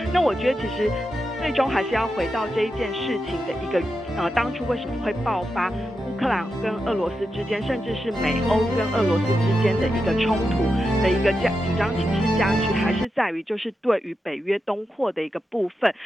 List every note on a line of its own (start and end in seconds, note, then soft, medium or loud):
0.04 0.12 D2 medium
0.04 0.13 D2 soft
0.04 0.30 D2 soft
0.04 0.32 F3 soft
0.04 0.44 A3 soft
0.04 0.44 D4 soft
0.04 0.33 F4 medium
0.04 0.32 F5 medium
0.04 0.32 F5 soft
0.31 0.40 D2 soft
0.31 0.40 D2 medium
0.31 0.56 D2 soft
0.31 0.58 A3 soft
0.31 0.61 A4 medium
0.31 0.58 D5 soft
0.31 0.58 A5 medium
0.58 0.67 A#1 medium
0.58 0.67 A#2 medium
0.58 0.83 A#2 soft
0.58 0.84 D4 soft
0.58 0.86 A#4 medium
0.58 0.84 D5 soft
0.58 0.86 A#5 medium
0.85 0.93 A#1 medium
0.85 1.10 A#2 soft
0.85 0.93 A#2 medium
0.85 1.12 A#3 soft
0.85 1.11 C5 medium
0.85 1.12 F5 soft
0.85 1.13 C6 medium
1.12 1.20 A#1 medium
1.12 1.20 A#2 medium
1.12 1.36 A#2 soft
1.12 1.39 D4 soft
1.12 1.51 D4 soft
1.12 1.42 A#4 medium
1.12 1.39 D5 soft
1.12 1.20 A#5 medium
1.38 1.47 A#1 soft
1.38 1.47 A#2 soft
1.38 1.63 A#2 soft
1.38 1.66 A#3 soft
1.38 1.66 A4 medium
1.38 1.66 F5 soft
1.38 1.65 A5 medium
1.65 1.74 C2 medium
1.65 1.90 C3 soft
1.65 1.74 C3 medium
1.65 1.90 E4 medium
1.65 1.92 G4 medium
1.65 1.91 E5 soft
1.65 1.74 G5 medium
1.92 2.01 C2 soft
1.92 2.17 C3 soft
1.92 2.02 C3 soft
1.92 2.19 C4 soft
1.92 2.21 A4 medium
1.92 2.20 G5 soft
1.92 2.19 A5 medium
2.18 2.28 C2 medium
2.18 2.44 C3 soft
2.18 2.28 C3 medium
2.18 2.58 C4 soft
2.18 2.46 E4 soft
2.18 2.58 E4 soft
2.18 2.59 G4 soft
2.18 2.48 A#4 medium
2.18 2.46 E5 soft
2.18 2.46 A#5 medium
2.45 2.54 C2 soft
2.45 2.70 C3 soft
2.45 2.55 C3 soft
2.45 2.72 C4 soft
2.45 2.73 A4 medium
2.45 2.73 G5 soft
2.45 2.73 A5 medium
2.72 2.81 C2 medium
2.72 2.97 C3 soft
2.72 2.81 C3 medium
2.72 2.98 E4 soft
2.72 3.26 G4 medium
2.72 2.98 E5 soft
2.72 3.26 G5 medium
2.99 3.08 C2 soft
2.99 3.08 C3 soft
2.99 3.24 C3 soft
2.99 3.26 C4 soft
2.99 3.27 G5 soft
3.26 3.35 C2 medium
3.26 3.52 C3 soft
3.26 3.35 C3 medium
3.26 3.66 C4 soft
3.26 3.54 E4 soft
3.26 3.67 E4 soft
3.26 3.53 F4 medium
3.26 3.67 G4 soft
3.26 3.54 E5 soft
3.26 3.54 F5 medium
3.53 3.62 C2 soft
3.53 3.62 C3 soft
3.53 3.78 C3 soft
3.53 3.81 C4 soft
3.53 3.83 G4 medium
3.53 3.81 G5 medium
3.53 3.82 G5 soft
3.80 3.89 D2 medium
3.80 3.89 D3 medium
3.80 4.06 D3 soft
3.80 4.06 F3 soft
3.80 4.08 F4 medium
3.80 4.06 D5 soft
3.80 4.07 F5 medium
4.08 4.16 D2 soft
4.08 4.32 D3 soft
4.08 4.16 D3 soft
4.08 4.35 A3 soft
4.08 4.34 E4 medium
4.08 4.34 E5 medium
4.08 4.35 F5 soft
4.34 4.43 D2 soft
4.34 4.59 D3 soft
4.34 4.43 D3 soft
4.34 4.61 F3 soft
4.34 4.61 D4 medium
4.34 4.73 D4 soft
4.34 4.61 D5 medium
4.34 4.62 D5 soft
4.61 4.70 D2 soft
4.61 4.86 D3 soft
4.61 4.70 D3 soft
4.61 4.88 A3 soft
4.61 4.90 C4 medium
4.61 4.88 C5 soft
4.61 4.89 F5 soft
4.88 4.96 A#1 medium
4.88 5.12 A#2 soft
4.88 4.97 A#2 soft
4.88 5.13 A#3 soft
4.88 5.15 D4 medium
4.88 5.14 D5 soft
4.88 5.15 D5 medium
5.15 5.24 A#1 soft
5.15 5.40 A#2 soft
5.15 5.25 A#2 soft
5.15 5.42 G3 soft
5.15 5.42 C4 medium
5.15 5.43 A#4 soft
5.15 5.43 C5 soft
5.42 5.50 A#1 soft
5.42 5.67 A#2 soft
5.42 5.52 A#2 soft
5.42 5.69 A#3 soft
5.42 5.69 A#3 medium
5.42 5.82 D4 soft
5.42 5.70 A#4 soft
5.42 5.69 D5 soft
5.69 5.78 A#1 soft
5.69 5.94 A#2 soft
5.69 5.78 A#2 soft
5.69 5.96 G3 soft
5.69 5.97 A3 medium
5.69 5.97 A4 soft
5.69 5.97 A#4 soft
5.95 6.05 C2 soft
5.95 6.22 C3 soft
5.95 6.06 C3 soft
5.95 6.23 G3 soft
5.95 7.85 G3 medium
5.95 7.88 G4 soft
5.95 6.22 C5 soft
6.24 6.33 C2 soft
6.24 6.49 C3 soft
6.24 6.33 C3 soft
6.24 6.52 E3 soft
6.24 6.51 E5 soft
6.51 6.59 C2 soft
6.51 6.76 C3 soft
6.51 6.60 C3 soft
6.51 6.79 G3 soft
6.51 6.91 C4 soft
6.51 6.91 E4 soft
6.51 6.60 E5 soft
6.79 6.87 C2 soft
6.79 7.03 C3 soft
6.79 6.87 C3 soft
6.79 7.06 E3 soft
6.79 7.06 D5 soft
7.06 7.14 C2 soft
7.06 7.31 C3 soft
7.06 7.15 C3 soft
7.06 7.32 G3 soft
7.06 7.15 C5 soft
7.33 7.41 C2 soft
7.33 7.59 C3 soft
7.33 7.42 C3 soft
7.33 7.61 E3 soft
7.33 7.61 E5 soft
7.60 7.69 C2 soft
7.60 7.69 C3 soft
7.60 7.86 C3 soft
7.60 7.88 G3 soft
7.60 8.01 C4 soft
7.60 8.01 E4 soft
7.60 7.89 D5 soft
7.88 7.97 C2 soft
7.88 8.13 C3 soft
7.88 7.97 C3 soft
7.88 8.16 E3 soft
7.88 7.98 C5 soft
8.11 8.66 A3 medium
8.11 8.67 C4 medium
8.11 8.44 C4 medium
8.11 10.27 F4 medium
8.15 8.66 F1 medium
8.15 8.66 F2 medium
8.15 8.66 A3 medium
8.15 8.42 C5 medium
8.15 8.41 C6 loud
8.42 8.71 A#3 medium
8.42 8.71 A#4 medium
8.42 8.69 A#5 loud
8.69 9.24 G1 medium
8.69 9.24 G2 medium
8.69 9.20 G2 medium
8.69 9.24 G3 medium
8.69 8.96 C4 medium
8.69 8.98 C5 medium
8.69 8.97 C6 medium
8.97 9.26 D4 medium
8.97 9.25 D5 medium
8.97 9.24 D6 medium
9.23 9.77 A1 medium
9.23 9.77 A2 medium
9.23 9.74 A2 medium
9.23 9.77 F3 medium
9.23 9.37 C4 medium
9.23 9.38 C5 medium
9.23 9.37 C6 loud
9.38 9.53 A#3 medium
9.38 9.52 A#4 medium
9.38 9.51 A#5 loud
9.50 9.78 A3 medium
9.50 9.79 A4 medium
9.50 9.77 A5 loud
9.78 10.31 E1 medium
9.78 10.31 E2 medium
9.78 10.29 E2 medium
9.78 10.32 A3 medium
9.78 9.91 C4 medium
9.78 9.92 C5 medium
9.78 9.83 C6 loud
9.92 10.05 A#3 medium
9.92 10.06 A#4 medium
9.92 10.05 A#5 medium
10.05 10.32 A3 medium
10.05 10.32 A4 medium
10.05 10.13 A5 loud
10.27 11.34 A#3 medium
10.27 11.35 C4 medium
10.27 11.36 E4 medium
10.31 10.82 C2 medium
10.31 10.85 C2 medium
10.31 10.38 G3 medium
10.31 10.86 A#3 medium
10.31 10.46 G4 medium
10.31 10.45 G5 loud
10.45 10.59 F3 medium
10.45 10.59 F4 medium
10.45 10.59 F5 medium
10.59 10.85 G3 medium
10.59 10.68 G4 medium
10.59 10.86 G5 loud
10.85 11.39 C2 medium
10.85 11.39 C3 medium
10.85 11.36 C3 medium
10.85 11.40 G3 medium
10.85 11.11 A3 medium
10.85 11.13 A4 medium
10.85 11.13 A5 loud
11.12 11.40 G3 medium
11.12 11.40 G4 medium
11.12 11.40 G5 medium
11.36 11.68 F3 medium
11.36 11.90 A3 medium
11.36 12.48 A3 medium
11.36 11.91 C4 medium
11.36 12.44 F4 medium
11.36 11.67 F5 loud
11.40 11.93 F1 medium
11.40 11.93 F2 medium
11.40 11.90 F2 medium
11.40 11.67 F4 medium
11.66 11.92 E3 medium
11.66 11.94 E4 medium
11.66 11.94 E5 medium
11.92 12.46 E1 medium
11.92 12.44 E2 medium
11.92 12.47 E2 medium
11.92 11.98 F3 medium
11.92 12.07 F4 medium
11.92 12.06 F5 medium
12.07 12.22 G3 medium
12.07 12.21 G4 medium
12.07 12.21 G5 medium
12.20 12.47 A3 medium
12.20 12.48 A4 medium
12.20 12.46 A5 loud
12.43 12.99 F3 medium
12.43 13.05 A3 medium
12.43 12.73 A3 medium
12.43 13.05 D4 medium
12.43 13.05 F4 medium
12.43 12.74 A5 loud
12.48 13.01 D2 medium
12.48 12.97 D2 medium
12.48 13.02 D2 medium
12.48 12.75 A4 medium
12.74 13.03 G3 medium
12.74 13.01 G4 medium
12.74 12.82 G5 loud
13.00 13.05 F1 medium
13.00 13.05 F3 medium
13.00 13.05 A3 medium
13.00 13.05 A4 medium
13.00 13.05 A5 loud